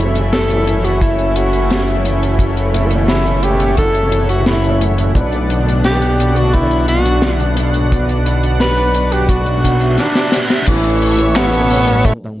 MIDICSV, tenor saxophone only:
0, 0, Header, 1, 2, 480
1, 0, Start_track
1, 0, Key_signature, 3, "minor"
1, 0, Tempo, 689655
1, 1669, Time_signature, 4, 2, 24, 8
1, 8447, End_track
2, 0, Start_track
2, 0, Title_t, "Tenor saxophone"
2, 0, Program_c, 0, 66
2, 228, Note_on_c, 0, 69, 112
2, 590, Note_on_c, 0, 66, 97
2, 600, Note_off_c, 0, 69, 0
2, 710, Note_on_c, 0, 64, 94
2, 720, Note_off_c, 0, 66, 0
2, 950, Note_on_c, 0, 66, 91
2, 960, Note_off_c, 0, 64, 0
2, 1430, Note_off_c, 0, 66, 0
2, 2149, Note_on_c, 0, 64, 88
2, 2391, Note_on_c, 0, 67, 100
2, 2402, Note_off_c, 0, 64, 0
2, 2627, Note_off_c, 0, 67, 0
2, 2631, Note_on_c, 0, 69, 108
2, 2965, Note_off_c, 0, 69, 0
2, 2990, Note_on_c, 0, 66, 88
2, 3101, Note_off_c, 0, 66, 0
2, 3110, Note_on_c, 0, 64, 83
2, 3444, Note_off_c, 0, 64, 0
2, 4070, Note_on_c, 0, 67, 110
2, 4432, Note_on_c, 0, 66, 98
2, 4442, Note_off_c, 0, 67, 0
2, 4551, Note_on_c, 0, 64, 102
2, 4561, Note_off_c, 0, 66, 0
2, 4787, Note_off_c, 0, 64, 0
2, 4791, Note_on_c, 0, 66, 97
2, 5242, Note_off_c, 0, 66, 0
2, 5990, Note_on_c, 0, 71, 108
2, 6350, Note_on_c, 0, 67, 97
2, 6360, Note_off_c, 0, 71, 0
2, 6469, Note_on_c, 0, 66, 102
2, 6479, Note_off_c, 0, 67, 0
2, 6946, Note_off_c, 0, 66, 0
2, 6950, Note_on_c, 0, 62, 85
2, 7285, Note_off_c, 0, 62, 0
2, 7429, Note_on_c, 0, 52, 100
2, 7907, Note_on_c, 0, 59, 111
2, 7918, Note_off_c, 0, 52, 0
2, 8387, Note_on_c, 0, 57, 112
2, 8397, Note_off_c, 0, 59, 0
2, 8447, Note_off_c, 0, 57, 0
2, 8447, End_track
0, 0, End_of_file